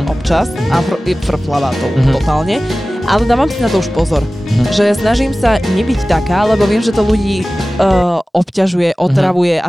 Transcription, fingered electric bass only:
0, 0, Header, 1, 2, 480
1, 0, Start_track
1, 0, Tempo, 488998
1, 249, Time_signature, 4, 2, 24, 8
1, 7875, End_track
2, 0, Start_track
2, 0, Title_t, "Fingered electric bass"
2, 0, Program_c, 0, 33
2, 74, Note_on_c, 0, 38, 80
2, 201, Note_off_c, 0, 38, 0
2, 240, Note_on_c, 0, 39, 100
2, 473, Note_off_c, 0, 39, 0
2, 639, Note_on_c, 0, 39, 92
2, 818, Note_off_c, 0, 39, 0
2, 1039, Note_on_c, 0, 37, 87
2, 1102, Note_off_c, 0, 37, 0
2, 1123, Note_on_c, 0, 39, 87
2, 1186, Note_off_c, 0, 39, 0
2, 1202, Note_on_c, 0, 42, 90
2, 1496, Note_off_c, 0, 42, 0
2, 1607, Note_on_c, 0, 41, 82
2, 1898, Note_off_c, 0, 41, 0
2, 1998, Note_on_c, 0, 39, 79
2, 2124, Note_off_c, 0, 39, 0
2, 2164, Note_on_c, 0, 32, 98
2, 2395, Note_off_c, 0, 32, 0
2, 2564, Note_on_c, 0, 32, 94
2, 2741, Note_off_c, 0, 32, 0
2, 2962, Note_on_c, 0, 30, 79
2, 3024, Note_off_c, 0, 30, 0
2, 3037, Note_on_c, 0, 32, 86
2, 3102, Note_off_c, 0, 32, 0
2, 3131, Note_on_c, 0, 36, 84
2, 3422, Note_off_c, 0, 36, 0
2, 3518, Note_on_c, 0, 34, 76
2, 3604, Note_off_c, 0, 34, 0
2, 3604, Note_on_c, 0, 32, 96
2, 3835, Note_off_c, 0, 32, 0
2, 3917, Note_on_c, 0, 31, 79
2, 4043, Note_off_c, 0, 31, 0
2, 4088, Note_on_c, 0, 32, 90
2, 4317, Note_off_c, 0, 32, 0
2, 4475, Note_on_c, 0, 32, 98
2, 4655, Note_off_c, 0, 32, 0
2, 4863, Note_on_c, 0, 30, 92
2, 4931, Note_off_c, 0, 30, 0
2, 4944, Note_on_c, 0, 32, 85
2, 5014, Note_off_c, 0, 32, 0
2, 5190, Note_on_c, 0, 44, 94
2, 5310, Note_off_c, 0, 44, 0
2, 5358, Note_on_c, 0, 42, 72
2, 5421, Note_off_c, 0, 42, 0
2, 5438, Note_on_c, 0, 41, 71
2, 5618, Note_off_c, 0, 41, 0
2, 5681, Note_on_c, 0, 39, 84
2, 5835, Note_off_c, 0, 39, 0
2, 5835, Note_on_c, 0, 36, 81
2, 5962, Note_off_c, 0, 36, 0
2, 6006, Note_on_c, 0, 37, 97
2, 6237, Note_off_c, 0, 37, 0
2, 6398, Note_on_c, 0, 37, 98
2, 6577, Note_off_c, 0, 37, 0
2, 6795, Note_on_c, 0, 35, 92
2, 6859, Note_off_c, 0, 35, 0
2, 6883, Note_on_c, 0, 37, 93
2, 6946, Note_off_c, 0, 37, 0
2, 6960, Note_on_c, 0, 41, 79
2, 7255, Note_off_c, 0, 41, 0
2, 7365, Note_on_c, 0, 39, 73
2, 7428, Note_off_c, 0, 39, 0
2, 7448, Note_on_c, 0, 37, 90
2, 7678, Note_off_c, 0, 37, 0
2, 7761, Note_on_c, 0, 36, 90
2, 7875, Note_off_c, 0, 36, 0
2, 7875, End_track
0, 0, End_of_file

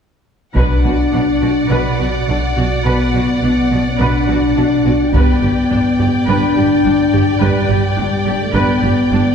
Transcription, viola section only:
0, 0, Header, 1, 2, 480
1, 0, Start_track
1, 0, Key_signature, 2, "minor"
1, 0, Tempo, 570342
1, 469, Time_signature, 4, 2, 24, 8
1, 7863, End_track
2, 0, Start_track
2, 0, Title_t, "Viola section"
2, 0, Program_c, 0, 48
2, 474, Note_on_c, 0, 71, 38
2, 696, Note_off_c, 0, 71, 0
2, 717, Note_on_c, 0, 66, 28
2, 785, Note_off_c, 0, 66, 0
2, 950, Note_on_c, 0, 62, 29
2, 1017, Note_off_c, 0, 62, 0
2, 1194, Note_on_c, 0, 66, 32
2, 1262, Note_off_c, 0, 66, 0
2, 1442, Note_on_c, 0, 71, 43
2, 1665, Note_off_c, 0, 71, 0
2, 1678, Note_on_c, 0, 66, 33
2, 1745, Note_off_c, 0, 66, 0
2, 1930, Note_on_c, 0, 62, 36
2, 1997, Note_off_c, 0, 62, 0
2, 2163, Note_on_c, 0, 66, 37
2, 2230, Note_off_c, 0, 66, 0
2, 2406, Note_on_c, 0, 71, 42
2, 2629, Note_off_c, 0, 71, 0
2, 2640, Note_on_c, 0, 66, 35
2, 2708, Note_off_c, 0, 66, 0
2, 2885, Note_on_c, 0, 62, 31
2, 2952, Note_off_c, 0, 62, 0
2, 3123, Note_on_c, 0, 66, 29
2, 3190, Note_off_c, 0, 66, 0
2, 3363, Note_on_c, 0, 71, 44
2, 3587, Note_off_c, 0, 71, 0
2, 3607, Note_on_c, 0, 66, 36
2, 3674, Note_off_c, 0, 66, 0
2, 3846, Note_on_c, 0, 62, 37
2, 3914, Note_off_c, 0, 62, 0
2, 4089, Note_on_c, 0, 66, 34
2, 4156, Note_off_c, 0, 66, 0
2, 4326, Note_on_c, 0, 71, 43
2, 4548, Note_off_c, 0, 71, 0
2, 4566, Note_on_c, 0, 67, 33
2, 4633, Note_off_c, 0, 67, 0
2, 4805, Note_on_c, 0, 62, 39
2, 4872, Note_off_c, 0, 62, 0
2, 5042, Note_on_c, 0, 67, 39
2, 5109, Note_off_c, 0, 67, 0
2, 5286, Note_on_c, 0, 71, 50
2, 5508, Note_off_c, 0, 71, 0
2, 5517, Note_on_c, 0, 67, 34
2, 5585, Note_off_c, 0, 67, 0
2, 5759, Note_on_c, 0, 62, 36
2, 5827, Note_off_c, 0, 62, 0
2, 6001, Note_on_c, 0, 67, 46
2, 6068, Note_off_c, 0, 67, 0
2, 6237, Note_on_c, 0, 71, 48
2, 6459, Note_off_c, 0, 71, 0
2, 6474, Note_on_c, 0, 67, 35
2, 6541, Note_off_c, 0, 67, 0
2, 6714, Note_on_c, 0, 62, 37
2, 6781, Note_off_c, 0, 62, 0
2, 6955, Note_on_c, 0, 67, 47
2, 7022, Note_off_c, 0, 67, 0
2, 7190, Note_on_c, 0, 71, 51
2, 7413, Note_off_c, 0, 71, 0
2, 7436, Note_on_c, 0, 67, 41
2, 7504, Note_off_c, 0, 67, 0
2, 7676, Note_on_c, 0, 62, 48
2, 7744, Note_off_c, 0, 62, 0
2, 7863, End_track
0, 0, End_of_file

